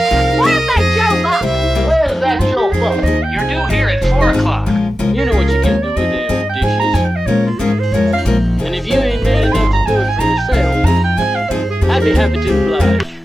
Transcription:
Already playing: clarinet A#4
0.00 violin F5
0.11 upright bass C2, steel-string acoustic guitar F3 C4 D#4 G#4
0.31 steel-string acoustic guitar C4 D#4 G#4
0.44 steel-string acoustic guitar F3 C4 D#4 G#4, violin D#5
0.75 upright bass F2, steel-string acoustic guitar F3 C4 D#4 G#4, clarinet G#4, violin D#5
1.10 steel-string acoustic guitar F3 C4 D#4 G#4
1.31 violin F5
1.41 upright bass C2, steel-string acoustic guitar C3 G3 A#3 E4 G4, clarinet C5, violin E5
1.61 steel-string acoustic guitar A#3 E4 G4
1.75 steel-string acoustic guitar C3 G3 A#3 E4 G4
2.06 upright bass F2, steel-string acoustic guitar F3 C4 D#4 G#4
2.24 clarinet D#4
2.39 upright bass G2, steel-string acoustic guitar F3 C4 D#4 G#4, clarinet F4
2.56 clarinet G4, muted upright bass stroke
2.71 upright bass F2, steel-string acoustic guitar F3 C4 D#4 G#4, clarinet G#4
2.89 steel-string acoustic guitar D#4 G#4, clarinet C5
2.94 steel-string acoustic guitar C4
3.03 upright bass D#2, steel-string acoustic guitar F3, clarinet D#5
3.07 steel-string acoustic guitar C4 D#4 G#4
3.23 clarinet G5
3.36 upright bass C2, steel-string acoustic guitar F3 C4 D#4 G#4, clarinet G#5
3.56 clarinet G5
3.69 upright bass G#1, steel-string acoustic guitar F3 C4 D#4 G#4, clarinet D#5
3.89 clarinet C#5
4.01 upright bass F1, steel-string acoustic guitar F3 C4 D#4 G#4, clarinet C5
4.21 steel-string acoustic guitar C4 D#4 G#4, clarinet D#5
4.33 upright bass G#1, steel-string acoustic guitar F3 C4 D#4 G#4
4.66 upright bass A#1, steel-string acoustic guitar F3 G#3 C#4 F4 A#4
4.99 upright bass C2, steel-string acoustic guitar F3 G#3 C#4 F4 A#4
5.18 clarinet A#4
5.31 upright bass C#2, steel-string acoustic guitar F3 G#3 C#4 F4 A#4, clarinet G#4
5.49 steel-string acoustic guitar C#4 F4 A#4, clarinet A#4
5.63 upright bass D#2, steel-string acoustic guitar F3 G#3 C#4 F4 A#4, clarinet C#5
5.83 clarinet D5
5.97 upright bass F2, steel-string acoustic guitar F3 C4 D#4 G#4, clarinet D#5
6.15 muted upright bass stroke
6.29 upright bass G2, steel-string acoustic guitar F3 C4 D#4 G#4
6.49 clarinet G5
6.61 upright bass G#2, steel-string acoustic guitar F3 C4 D#4 G#4, clarinet G#5
6.80 steel-string acoustic guitar C4 D#4 G#4, clarinet A#5
6.94 upright bass F2, steel-string acoustic guitar F3 C4 D#4 G#4, clarinet G#5
7.05 clarinet G5
7.16 clarinet D#5
7.26 upright bass A#2, steel-string acoustic guitar F3 G#3 C#4 F4 A#4, clarinet C#5
7.47 clarinet F4
7.59 upright bass G#2, steel-string acoustic guitar F3 G#3 C#4 F4 A#4, clarinet G#4
7.79 clarinet C5
7.92 upright bass F2, steel-string acoustic guitar F3 G#3 C#4 F4 A#4, clarinet C#5
8.13 steel-string acoustic guitar C#4 F4 A#4, clarinet F5
8.25 upright bass A#1, steel-string acoustic guitar F3 G#3 C#4 F4 A#4
8.58 upright bass F1, steel-string acoustic guitar F3 C4 D#4 G#4
8.90 upright bass G1, steel-string acoustic guitar F3 C4 D#4 G#4, clarinet C#5
9.10 clarinet B4
9.22 upright bass G#1, steel-string acoustic guitar F3 C4 D#4 G#4, clarinet C5
9.34 clarinet D#5
9.42 steel-string acoustic guitar C4 D#4 G#4, clarinet G5
9.53 upright bass G1, steel-string acoustic guitar F3 C4 D#4 G#4, clarinet C6
9.73 clarinet A#5
9.86 upright bass G#1, steel-string acoustic guitar F3 C4 D#4 G#4, clarinet G#5
9.96 clarinet G5
10.09 clarinet G#5
10.19 upright bass A#1, steel-string acoustic guitar F3 C4 D#4 G#4, clarinet A#5
10.38 clarinet G5
10.51 upright bass C2, steel-string acoustic guitar F3 C4 D#4 G#4, clarinet F5
10.72 steel-string acoustic guitar C4 D#4 G#4
10.84 upright bass F2, steel-string acoustic guitar F3 C4 D#4, clarinet A#5
10.88 steel-string acoustic guitar G#4
11.04 clarinet G5
11.17 upright bass G#2, steel-string acoustic guitar F3 C4 D#4 G#4, clarinet G#5
11.35 clarinet F5
11.49 upright bass G2, steel-string acoustic guitar F3 C4 D#4 G#4, clarinet C5
11.70 clarinet G#4
11.81 upright bass F2, steel-string acoustic guitar F3 C4 D#4 G#4, clarinet G4
12.00 steel-string acoustic guitar C4 D#4 G#4, clarinet A#4
12.14 upright bass D#2, steel-string acoustic guitar F3 C4 D#4 G#4, clarinet C5
12.35 clarinet G#4
12.47 upright bass C#2, steel-string acoustic guitar C#3 G#3 C4 F4 G#4, clarinet G4
12.67 muted upright bass stroke
12.79 upright bass F2, steel-string acoustic guitar C#3 G#3 C4 F4 G#4, clarinet A#4
12.99 clarinet G4

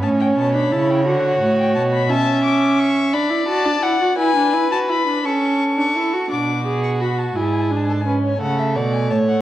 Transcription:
0.02 cello A2, viola C#4, violin C#5 A5
0.20 violin G5
0.37 cello B2, violin A5
0.55 viola D4, violin B5
0.72 cello C#3, viola E4, violin A5
0.90 violin G5
1.06 cello D3, viola F#4, violin F#5
1.41 cello A2
1.59 violin G5
1.75 cello B2, violin A5
1.93 violin B5
2.09 viola C#4, violin E5 A5
2.44 violin D6
2.78 violin C#6
3.13 viola D4, violin D5 B5
3.30 viola E4
3.48 viola F#4, violin A5
3.65 viola D4
3.82 viola E4, violin F#5
4.00 viola F#4
4.18 viola E4, violin B4 G#5
4.36 viola D4
4.53 viola E4
4.71 viola F#4, violin A5
4.88 viola E4, violin B5
5.07 viola D4
5.24 viola C#4, violin A4 C#6
5.78 viola D4
5.96 viola E4
6.13 viola F#4
6.30 cello B2, viola D4, violin F#4 D6
6.66 viola G#4
6.83 violin C#6
7.01 viola F#4, violin B5
7.18 violin A5
7.36 cello G#2, viola E4, violin G#4 G#5
7.45 violin A5
7.52 violin G#5
7.60 violin A5
7.68 viola D4, violin G#5
7.76 violin A5
7.85 violin G#5
7.89 violin A4 A5
8.01 violin G#5
8.06 viola C#4, violin B4
8.24 violin C#5
8.41 cello C#3, viola A3, violin A4 F#5
8.58 violin E5
8.76 cello B2, violin D5 F#5
8.93 violin G#5
9.10 cello A2, violin C#5 A5
9.28 violin F#5

